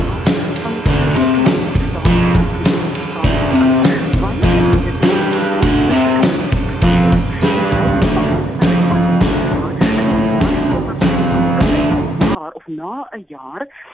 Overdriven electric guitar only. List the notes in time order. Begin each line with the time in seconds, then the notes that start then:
0.87 D2 D3
1.16 C3 C4
1.46 D2
2.06 F2 F3
3.23 D2 D3
3.52 C3 C4
3.83 D2
4.43 F2 F3
5.03 G2 G3
5.62 D2 D3
5.92 C3 C4
6.22 D2
6.83 F2 F3
7.42 G2 G3
8.02 D2 D3
8.34 D2
8.63 F2 F3
9.23 D2 D3
9.54 muted overdriven electric guitar stroke
9.82 A2 A3
10.41 D2 D3
10.71 D2
11.02 F2 F3
11.62 D2 D3
11.91 muted overdriven electric guitar stroke
12.23 A2 A3